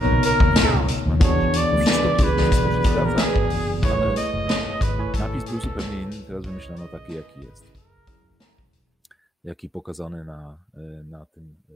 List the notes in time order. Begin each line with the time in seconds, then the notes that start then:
Already playing: A#1 B2 C#3 B3 D#4 F#4 A#4 C#5
0.23 A#4, closed hi-hat
0.40 D#2, kick
0.56 C#4 D#4 A#4, muted fingered electric bass stroke, snare, closed hi-hat
0.73 C#2
0.88 closed hi-hat
1.06 D#2
1.20 E2 E3 B3 D4 F#4 G#4, kick, closed hi-hat
1.24 C#5
1.53 D5, closed hi-hat
1.71 D2
1.86 D4 G#4 B4, snare, closed hi-hat
2.05 muted fingered electric bass stroke
2.18 C#2 G#4, kick, closed hi-hat
2.23 B4
2.37 E3 B3 F#4 G#4 D5, snare
2.52 B1, kick, closed hi-hat
2.84 E3 B3 F#4 G#4 D5, kick, closed hi-hat
3.03 A#1 A#4
3.17 D4 G#4 B4, snare, closed hi-hat
3.36 G#1, kick
3.50 F#1, open hi-hat
3.82 A1 A3 E4 G#4 B4 C#5, kick, closed hi-hat
4.16 D#5, closed hi-hat
4.34 F#1
4.47 E4 G#4 C#5, snare, closed hi-hat
4.66 muted fingered electric bass stroke
4.81 G#1 B4, kick, closed hi-hat
4.98 A3 E4 B4 C#5 G#5
5.14 G#1 A4, kick, closed hi-hat
5.46 A4 B4, closed hi-hat
5.64 C#2, kick
5.78 E4 G#4 C#5, snare, closed hi-hat
6.11 muted fingered electric bass stroke, closed hi-hat
6.29 B1
6.44 C#2 C#3 C#4 E4 B4 C#5 D5, kick, closed hi-hat
6.52 D#5
6.76 G#4 D#5, closed hi-hat
6.94 A#1
7.09 E4 G#4 B4, snare, closed hi-hat
7.27 muted fingered electric bass stroke
7.42 G#1 B4, kick, closed hi-hat
7.59 C#3 C#4 E4 B4 D#5, snare
7.75 F#1 A#4, kick, closed hi-hat
8.07 F#3 C#4 E4 G#4 A#4, kick, closed hi-hat
8.25 F#1
8.40 C#4 E4 A#4, snare, closed hi-hat
8.58 E1, kick
8.73 E1, closed hi-hat